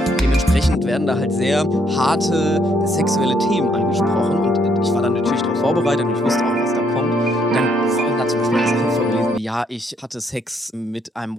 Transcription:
Already playing: D3 A3 C4 D4 F4 A4 D5 F5 D6
0.06 closed hi-hat, high conga, shaker
0.19 A1, finger snap, closed hi-hat, shaker
0.34 closed hi-hat, claves, shaker
0.47 D2, high conga, shaker
0.63 D2, closed hi-hat, low conga, shaker
0.72 G2 F3 G3 A#3 D4 F4 A4 D5 F5 D6
0.77 F4 A4
0.91 claves
1.04 G4
1.19 D5
1.33 G5
1.48 F4
1.60 F4, claves
1.73 G3 A#3 D4
1.78 F4 A4
1.88 G4
2.04 D5
2.33 F4, claves
2.45 F4
2.73 G4
2.89 D5
2.99 G3 A#3 D4, claves
3.03 F4 C5 A5
3.17 F4
3.30 F4
3.58 G4 G5
3.74 D5, claves
3.99 G3 A#3 D4 F4
4.04 F4 A4
4.15 F4 F5
4.43 G4, claves
4.59 D5
4.87 F4
5.00 F4
5.16 claves
5.25 A#2 A#3 C4 D4 A4 C5
5.30 F4 A4
5.44 D5
5.72 F4
5.85 F4, claves
6.13 A4
6.26 A#3 C4 D4 D5
6.30 F4 A4
6.57 F4, claves
6.70 F4
6.98 A4
7.14 D5
7.26 claves
7.42 F4
7.51 A#3 C4 D4
7.56 F4 C5
7.83 A4
7.99 D5, claves
8.27 F4
8.40 F4
8.52 A#3 C4 D4
8.57 F4 A5
8.68 A4, claves
8.84 D5
8.96 C5
9.12 D5
9.25 C5

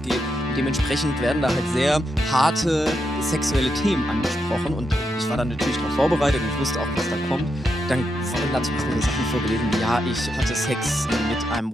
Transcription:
0.10 D2 D3, snare, open hi-hat
0.79 D2 D3, kick, open hi-hat
1.48 F2 F3, snare, open hi-hat
1.92 D2 D3
2.17 A2 A3, kick, open hi-hat
2.61 D2 D3
2.86 D2 D3, snare, open hi-hat
3.55 D2 D3, kick, open hi-hat
4.24 F2 F3, snare, open hi-hat
4.67 D2 D3
4.92 A2 A3, kick, open hi-hat
5.34 D2 D3
5.60 D2 D3, snare, open hi-hat
6.29 D2 D3, kick, open hi-hat
6.97 F2 F3, snare, open hi-hat
7.39 D2 D3
7.66 F2 F3, kick, open hi-hat
8.34 D2 D3, snare
8.57 high tom
8.79 mid tom
8.91 floor tom
9.02 D2 D3, kick, crash
9.47 ride
9.72 F2 F3, snare, ride
10.16 D2 D3 A5, ride
10.41 A2 A3 G#5, kick, ride
10.65 G5
10.84 D2 D3 D5, ride
11.10 D2 D3 F5, snare, ride
11.33 D5
11.54 ride

